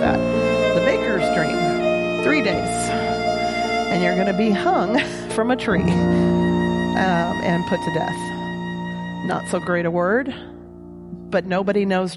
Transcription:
0.04 2.50 A#1 soft
0.04 1.20 C5 medium
0.33 0.79 A3 soft
0.62 1.09 D#5 soft
0.92 1.40 A4 soft
1.20 1.72 D#5 soft
1.20 1.83 F5 medium
1.53 2.05 F4 soft
1.83 2.53 D#5 soft
1.83 2.39 D#5 soft
2.18 2.74 A4 soft
2.52 5.67 A#1 soft
2.52 4.88 F5 soft
2.88 3.49 A3 soft
3.26 3.89 D#5 soft
3.64 4.28 A4 soft
4.03 4.70 D#5 soft
4.45 5.14 F4 soft
4.87 5.55 D#5 soft
5.30 5.70 A4 soft
5.68 9.63 A#1 soft
5.68 9.61 A#5 soft
5.77 9.70 F2 soft
5.84 9.77 F3 soft
5.91 9.84 A#3 soft
5.99 9.91 D4 soft
6.06 9.98 F4 soft

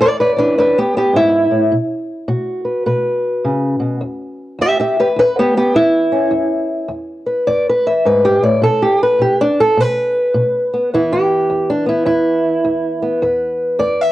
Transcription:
0.00 0.53 E2 medium
0.00 0.35 E3 medium
0.00 0.06 B4 medium
0.00 0.19 D5 loud
0.20 0.31 B4 medium
0.20 0.39 D5 loud
0.36 0.77 E3 medium
0.36 0.57 D4 medium
0.36 0.58 B4 medium
0.58 1.11 E2 medium
0.58 0.77 D4 medium
0.58 0.78 B4 medium
0.78 0.96 B3 medium
0.78 0.97 G4 medium
0.97 1.16 B3 medium
0.97 1.16 G4 medium
1.13 1.50 G#2 medium
1.13 1.73 E4 loud
1.51 1.73 A2 medium
1.72 2.25 B2 medium
2.28 2.82 B2 medium
2.28 3.99 F#4 soft
2.65 2.85 B4 medium
2.86 3.40 B2 medium
2.86 3.99 B4 medium
3.44 3.79 C#3 medium
3.79 4.02 B2 medium
4.01 4.55 E2 medium
4.58 5.12 E2 medium
4.58 4.78 G4 medium
4.58 4.79 E5 loud
4.80 4.98 G4 medium
4.80 4.99 E5 medium
5.00 5.07 G4 medium
5.00 5.18 B4 medium
5.16 5.70 E2 medium
5.16 5.38 B4 loud
5.39 5.56 B3 medium
5.39 5.56 G4 medium
5.57 5.75 B3 medium
5.57 5.76 G4 medium
5.75 6.28 E2 medium
5.75 6.90 E4 loud
6.12 6.33 C#4 soft
6.31 6.85 E2 medium
6.88 7.42 E2 medium
7.26 7.69 B4 soft
7.47 8.00 E2 medium
7.47 7.66 D5 loud
7.69 7.87 B4 loud
7.87 8.05 E5 medium
8.05 8.41 G#2 medium
8.05 8.24 B4 medium
8.25 8.43 G4 loud
8.42 8.63 A2 medium
8.42 8.62 D5 medium
8.62 9.15 B2 medium
8.62 8.82 A4 loud
8.82 9.01 G4 loud
9.03 9.21 B4 loud
9.19 9.72 B2 medium
9.19 9.39 G4 medium
9.41 9.59 D4 loud
9.60 9.80 A4 loud
9.77 10.30 B2 medium
9.77 10.93 B4 loud
10.34 10.87 B2 medium
10.74 10.91 B3 soft
10.94 11.46 E2 medium
10.94 14.12 E3 medium
10.94 11.86 B3 soft
10.94 11.12 E4 medium
11.12 11.69 G4 medium
11.50 12.03 E2 medium
11.70 11.88 D4 medium
11.86 13.02 B3 soft
11.86 12.05 E4 medium
12.05 12.59 E2 medium
12.05 13.22 E4 medium
12.65 13.18 E2 medium
13.02 14.12 B3 soft
13.22 13.75 E2 medium
13.22 14.12 B4 soft
13.79 14.12 E2 medium
13.79 14.01 D5 loud
14.01 14.12 E5 medium

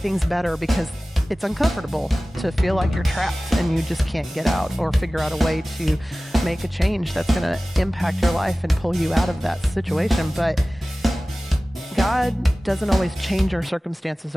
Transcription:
0.00 0.17 G#1 medium
0.21 0.41 G#1 medium
0.21 kick loud
0.21 closed hi-hat medium
0.45 0.65 G#1 medium
0.45 open hi-hat medium
0.69 0.88 G#1 loud
0.69 kick loud
0.69 snare loud
0.69 closed hi-hat medium
0.92 1.12 G#1 loud
0.92 open hi-hat medium
1.16 1.36 G#1 medium
1.16 kick loud
1.16 closed hi-hat medium
1.41 open hi-hat medium
1.51 1.61 G#1 loud
1.63 1.83 G#1 loud
1.63 kick loud
1.63 snare loud
1.63 closed hi-hat medium
1.86 2.06 C2 medium
1.86 open hi-hat medium
2.11 2.30 G#1 loud
2.11 kick loud
2.11 snare medium
2.34 2.54 G#1 medium
2.34 high tom medium
2.58 2.77 G#1 loud
2.58 kick loud
2.58 mid tom medium
2.70 mid tom medium
2.81 3.01 G#1 loud
2.81 floor tom loud
2.93 floor tom medium
3.05 3.24 C#2 medium
3.05 kick loud
3.05 crash loud
3.28 3.48 C#2 medium
3.28 hi-hat pedal medium
3.28 open hi-hat medium
3.52 3.72 C#2 medium
3.52 kick loud
3.52 snare loud
3.52 hi-hat pedal medium
3.52 open hi-hat medium
3.75 3.95 C#2 medium
3.75 hi-hat pedal medium
3.75 open hi-hat medium
3.99 4.25 C#2 loud
3.99 kick loud
3.99 hi-hat pedal medium
3.99 open hi-hat medium
4.23 4.42 C#3 loud
4.23 hi-hat pedal medium
4.23 open hi-hat medium
4.46 4.66 C#2 loud
4.46 kick loud
4.46 snare loud
4.46 hi-hat pedal medium
4.46 open hi-hat medium
4.69 4.94 B1 loud
4.69 hi-hat pedal medium
4.69 open hi-hat medium
4.93 5.13 C#2 loud
4.93 kick loud
4.93 hi-hat pedal medium
4.93 open hi-hat medium
5.17 5.37 C#2 loud
5.17 hi-hat pedal medium
5.17 open hi-hat medium
5.41 5.60 C#2 loud
5.41 kick loud
5.41 snare loud
5.41 hi-hat pedal medium
5.41 open hi-hat medium
5.64 5.84 C#2 medium
5.64 hi-hat pedal medium
5.64 open hi-hat medium
5.88 6.07 C#2 medium
5.88 kick loud
5.88 hi-hat pedal medium
5.88 open hi-hat medium
6.11 6.31 C#3 loud
6.11 hi-hat pedal medium
6.11 open hi-hat medium
6.34 6.54 C#2 loud
6.34 kick loud
6.34 snare loud
6.34 hi-hat pedal medium
6.34 open hi-hat medium
6.58 6.97 F#1 loud
6.58 hi-hat pedal medium
6.58 open hi-hat medium
6.81 kick loud
6.81 hi-hat pedal medium
6.81 open hi-hat medium
7.06 7.25 F#1 loud
7.06 hi-hat pedal medium
7.06 open hi-hat medium
7.29 7.48 F#1 loud
7.29 kick loud
7.29 snare loud
7.29 hi-hat pedal medium
7.29 open hi-hat medium
7.53 7.72 F#1 loud
7.53 hi-hat pedal medium
7.53 open hi-hat medium
7.75 7.95 F#1 medium
7.75 kick loud
7.75 hi-hat pedal medium
7.75 open hi-hat medium
8.00 8.19 F#2 loud
8.00 hi-hat pedal medium
8.00 open hi-hat medium
8.23 8.42 F#1 loud
8.23 kick loud
8.23 snare loud
8.23 hi-hat pedal medium
8.23 open hi-hat medium
8.46 8.66 F1 medium
8.46 hi-hat pedal medium
8.46 open hi-hat medium
8.70 8.89 F#1 loud
8.70 kick loud
8.70 hi-hat pedal medium
8.70 open hi-hat medium
8.93 9.13 F#1 loud
8.93 hi-hat pedal medium
8.93 open hi-hat medium
9.17 9.36 F#1 loud
9.17 kick loud
9.17 snare loud
9.17 hi-hat pedal medium
9.17 open hi-hat medium
9.40 9.60 F#1 medium
9.40 hi-hat pedal medium
9.40 open hi-hat medium
9.64 9.83 F#1 medium
9.64 kick loud
9.64 hi-hat pedal medium
9.64 open hi-hat medium
9.87 10.07 F#2 medium
9.87 hi-hat pedal medium
9.87 open hi-hat medium
10.11 10.30 F#1 medium
10.11 kick loud
10.11 snare loud
10.11 hi-hat pedal medium
10.11 open hi-hat medium
10.34 10.54 B1 medium
10.34 hi-hat pedal medium
10.34 open hi-hat medium
10.57 10.77 C#2 loud
10.57 kick loud
10.57 hi-hat pedal medium
10.57 open hi-hat medium
10.81 11.01 C#2 medium
10.81 hi-hat pedal medium
10.81 open hi-hat medium
11.04 11.24 C#2 loud
11.04 kick loud
11.04 snare loud
11.04 hi-hat pedal medium
11.04 open hi-hat medium
11.28 11.47 C#2 loud
11.28 hi-hat pedal medium
11.28 open hi-hat medium
11.51 11.76 C#2 loud
11.51 kick loud
11.51 hi-hat pedal medium
11.51 open hi-hat medium
11.75 11.94 C#3 loud
11.75 hi-hat pedal medium
11.75 open hi-hat medium
11.98 12.18 C#2 loud
11.98 kick loud
11.98 snare loud
11.98 hi-hat pedal medium
11.98 open hi-hat medium
12.21 12.45 B1 loud
12.21 hi-hat pedal medium
12.21 open hi-hat medium
12.45 12.65 C#2 loud
12.45 kick loud
12.45 hi-hat pedal medium
12.45 open hi-hat medium
12.68 12.88 C#2 loud
12.68 hi-hat pedal medium
12.68 open hi-hat medium
12.92 13.12 C#2 loud
12.92 kick loud
12.92 snare loud
12.92 hi-hat pedal medium
12.92 open hi-hat medium
13.15 13.35 C#2 medium
13.15 hi-hat pedal medium
13.15 open hi-hat medium
13.38 13.58 C#2 medium
13.38 kick loud
13.38 hi-hat pedal medium
13.38 open hi-hat medium
13.62 13.69 C#3 medium
13.62 hi-hat pedal medium
13.62 open hi-hat medium

